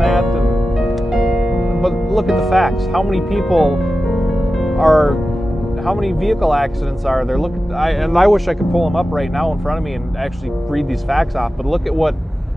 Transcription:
grand piano
0.04 A#2 F4 A#4 C#5
0.43 A#3
0.76 A#3 F4 D#5
1.12 A#3 F4 A#4 C#5 F5
1.52 F3
1.91 A#3 F4
2.26 F#2 D#5
2.30 F#4 A#4
2.71 A#3
3.14 A#3 D#4
3.35 C5
3.57 F2 C#5
3.80 C5
4.04 A3 A#4
4.29 C#5
4.54 C4 F4 C5
5.06 A#2 C#4 F4 A#4
5.61 A#3
6.17 C#4 F4
6.76 C#4 F4
7.33 F3
7.97 C#4 F4
8.60 A#1 F2
10.44 F4 A#4
10.48 D5

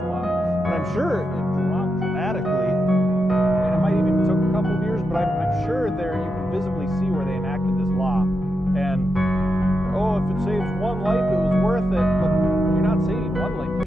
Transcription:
harp
Already playing: F2 G#3 B3 C#4 F5 G#5
0.02 F3
0.23 G#3 D#5
0.44 F3
0.65 F#2 C#5
0.87 C#3
1.09 F#3
1.31 A#3
1.57 F#4
1.77 A#3
2.01 F#4 F#5
2.24 A#3
2.45 F#3 D#5
2.66 C#3
2.88 F#3 C#5
3.08 C#3
3.30 B1 D#5
3.54 F#2
3.74 D#3
3.96 B3
4.18 F#4
4.42 B3
4.64 F#4 F#5
4.88 B3
5.14 C#2 F5
5.36 G#2
5.63 C#3 G#4
5.88 G#3
6.12 F#2 B4
6.39 C#3
6.66 F#3
6.91 C#4
7.14 F#3 A#4
7.40 C#4
7.64 F#3
7.90 C#4
8.14 F#3
8.42 C#3
8.66 F#3
8.92 C#3
9.15 F#2 C#5
9.38 C#3
9.62 F#3
9.84 A#3
10.10 C#4
10.35 A#3
10.60 C#4 F#5
10.83 A#3
11.05 F#3 D#5
11.28 C#3
11.51 F#3 C#5
11.73 C#3
11.96 F#2 D#5
12.19 D#3
12.43 F#3
12.65 B3
12.88 F#3
13.12 B3
13.35 F#3 B4
13.56 B3
13.79 F#3 C#5

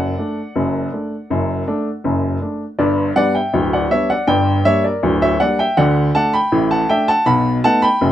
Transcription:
upright piano
Already playing: F#1 F#2 D5 F#5
0.18 A3 D4
0.56 F#1 F#2
0.93 A3 D4
1.30 F#1 F#2
1.67 A3 D4
2.04 F#1 F#2
2.42 A3 D4
2.79 G1 G2 B4 D5
3.16 G3 B3 D4 D5 F#5
3.35 E5 G5
3.53 D1 D2
3.73 D5 F#5
3.91 G3 B3 D4 C#5 E5
4.10 D5 F#5
4.27 G1 G2 D5 G5
4.65 G3 A#3 D4 C#5 E5
4.84 A#4 D5
5.03 D1 D2
5.22 C#5 E5
5.40 G3 A#3 D4 D5 F#5
5.59 E5 G5
5.77 D2 D3 D5 F#5
6.15 A3 D4 F#5 A5
6.33 G5 B5
6.52 A1 A2
6.71 F#5 A5
6.89 A3 D4 E5 G5
7.08 F#5 A5
7.26 B1 B2 F#5 B5
7.64 A3 B3 D#4 F#5 A5
7.82 G5 B5
8.01 F#1 F#2

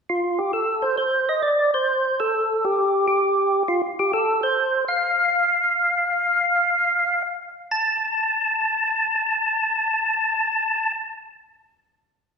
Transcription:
tonewheel organ
0.09 F4
0.38 G4
0.53 A4
0.82 C5
0.98 C5
1.29 D#5
1.42 D5
1.74 C5
2.20 A4
2.65 G4
3.08 G4
3.68 F4
3.99 G4
4.13 A4
4.43 C5
4.88 F5
7.71 A5

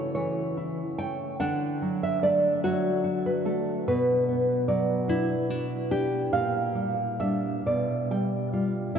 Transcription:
nylon-string guitar
Already playing: C#3 A3 E4 C#5
0.15 E3 C#5
0.57 E4
0.98 A3 G5
1.40 D3 D4 F#5
1.82 F#3
2.03 E5
2.23 A3 D5
2.64 F#3 F#4 C#5
3.04 F#4
3.26 B4
3.45 A3 A4
3.88 B2 B4
4.29 B3
4.68 F#3 D5
5.08 D4 E4
5.50 D4 F#4
5.91 D4 G4
6.33 A#2 F5
6.75 G3
7.19 G3 D4 E5
7.66 B2 D5
8.11 G3 G5
8.53 G3 F4
8.95 E4 E5

